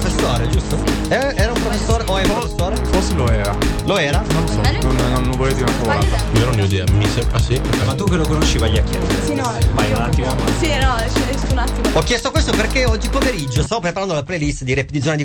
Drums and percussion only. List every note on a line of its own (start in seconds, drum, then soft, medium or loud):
0.02 closed hi-hat medium
0.02 tambourine medium
0.10 tambourine soft
0.19 snare loud
0.19 closed hi-hat medium
0.27 closed hi-hat soft
0.36 closed hi-hat medium
0.36 tambourine medium
0.45 closed hi-hat soft
0.53 kick loud
0.53 closed hi-hat medium
0.70 closed hi-hat medium
0.70 tambourine medium
0.79 closed hi-hat soft
0.87 snare loud
0.87 closed hi-hat medium
1.05 closed hi-hat medium
1.05 tambourine medium
1.13 tambourine soft
1.22 closed hi-hat medium
1.39 kick loud
1.39 closed hi-hat medium
1.39 tambourine medium
1.56 snare loud
1.56 closed hi-hat medium
1.65 closed hi-hat soft
1.73 closed hi-hat medium
1.73 tambourine medium
1.82 closed hi-hat soft
1.90 kick loud
1.90 closed hi-hat medium
2.08 closed hi-hat medium
2.08 tambourine medium
2.16 snare soft
2.16 closed hi-hat soft
2.25 snare loud
2.25 closed hi-hat medium
2.42 closed hi-hat medium
2.42 tambourine medium
2.51 tambourine soft
2.59 kick loud
2.59 closed hi-hat medium
2.76 closed hi-hat medium
2.76 tambourine medium
2.85 tambourine soft
2.93 snare loud
2.93 closed hi-hat medium
3.02 closed hi-hat soft
3.10 closed hi-hat medium
3.10 tambourine medium
3.19 closed hi-hat soft
3.27 kick loud
3.27 closed hi-hat medium
3.45 closed hi-hat medium
3.45 tambourine medium
3.53 closed hi-hat soft
3.62 snare loud
3.62 closed hi-hat medium
3.79 closed hi-hat medium
3.79 tambourine medium
3.88 tambourine soft
3.96 closed hi-hat medium
4.13 kick loud
4.13 closed hi-hat medium
4.13 tambourine medium
4.30 snare loud
4.30 closed hi-hat medium
4.39 closed hi-hat soft
4.47 closed hi-hat medium
4.47 tambourine medium
4.56 closed hi-hat soft
4.65 kick loud
4.65 closed hi-hat loud
4.82 closed hi-hat medium
4.82 tambourine medium
4.90 snare soft
4.90 closed hi-hat soft
4.99 snare loud
4.99 closed hi-hat loud
5.16 closed hi-hat medium
5.16 tambourine medium
5.25 kick medium
5.25 tambourine soft
5.33 closed hi-hat medium
5.50 closed hi-hat medium
5.50 tambourine medium
5.59 closed hi-hat soft
5.59 tambourine soft
5.68 snare loud
5.68 closed hi-hat loud
5.76 closed hi-hat soft
5.85 closed hi-hat medium
5.85 tambourine medium
5.93 closed hi-hat soft
6.02 kick loud
6.02 closed hi-hat medium
6.02 crash medium
6.19 closed hi-hat medium
6.19 tambourine medium
6.28 closed hi-hat soft
6.36 snare loud
6.36 closed hi-hat loud
6.53 closed hi-hat medium
6.53 tambourine medium
6.62 tambourine soft
6.70 closed hi-hat medium
6.87 kick loud
6.87 closed hi-hat medium
6.87 tambourine medium
7.05 snare loud
7.05 closed hi-hat loud
7.13 closed hi-hat soft
7.22 closed hi-hat medium
7.22 tambourine medium
7.30 closed hi-hat soft
7.39 kick loud
7.39 closed hi-hat loud
7.56 closed hi-hat medium
7.56 tambourine medium
7.65 snare soft
7.65 closed hi-hat soft
7.73 snare loud
7.73 closed hi-hat loud
7.90 closed hi-hat medium
7.90 tambourine medium
7.99 tambourine soft
8.07 kick loud
8.07 closed hi-hat medium
8.25 closed hi-hat medium
8.25 tambourine medium
8.33 tambourine soft
8.42 snare loud
8.42 closed hi-hat loud
8.50 closed hi-hat soft
8.59 closed hi-hat medium
8.59 tambourine medium
8.67 closed hi-hat soft
8.76 kick loud
8.76 closed hi-hat loud
8.93 closed hi-hat medium
8.93 tambourine medium
9.02 closed hi-hat soft
9.10 snare loud
9.10 closed hi-hat loud
9.27 closed hi-hat medium
9.27 tambourine medium
9.36 tambourine soft
9.45 closed hi-hat loud
9.62 kick loud
9.62 closed hi-hat medium
9.62 tambourine medium
9.79 snare loud
9.79 closed hi-hat medium
9.87 closed hi-hat soft
9.96 closed hi-hat medium
9.96 tambourine medium
10.05 closed hi-hat soft
10.13 kick loud
10.13 closed hi-hat medium
10.30 closed hi-hat medium
10.30 tambourine medium
10.39 snare soft
10.39 closed hi-hat soft
10.47 snare loud
10.47 closed hi-hat loud
10.65 closed hi-hat medium
10.65 tambourine medium
10.73 tambourine soft
10.82 kick loud
10.82 closed hi-hat medium
10.99 closed hi-hat medium
10.99 tambourine medium
11.08 tambourine soft
11.16 snare loud
11.16 closed hi-hat medium
11.25 closed hi-hat soft
11.33 closed hi-hat medium
11.33 tambourine medium
11.42 closed hi-hat soft
11.50 kick loud
11.50 closed hi-hat medium
11.67 closed hi-hat medium
11.67 tambourine medium
11.76 closed hi-hat soft
11.85 snare loud
11.85 closed hi-hat medium
12.02 closed hi-hat medium
12.02 tambourine medium
12.10 tambourine soft
12.19 closed hi-hat medium
12.36 kick loud
12.36 closed hi-hat medium
12.36 tambourine medium
12.53 snare loud
12.53 closed hi-hat medium
12.62 closed hi-hat soft
12.70 closed hi-hat medium
12.70 tambourine medium
12.79 closed hi-hat soft
12.87 kick loud
12.87 closed hi-hat medium
13.05 closed hi-hat medium
13.05 tambourine medium
13.13 snare soft
13.13 closed hi-hat soft
13.22 snare loud
13.22 closed hi-hat medium
13.39 closed hi-hat medium
13.39 tambourine medium
13.47 tambourine soft
13.56 kick loud
13.56 closed hi-hat medium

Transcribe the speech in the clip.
professore, giusto? Sì. Eh, Era un professore sì. o è un For- professore? Forse lo era. Lo era? Non lo so, me non, ancora. non vorrei dire Se una non sbaglio cavolata. Io non ne ho idea. Mi sembra. Ah, sì? Ok. Ma tu che lo conosci vai a chiedere. Sì, no. Vai io un attimo, proprio- vai. Sì, no, esce un attimo. Ho chiesto questo perché oggi pomeriggio stavo preparando la playlist di Rap di Zona di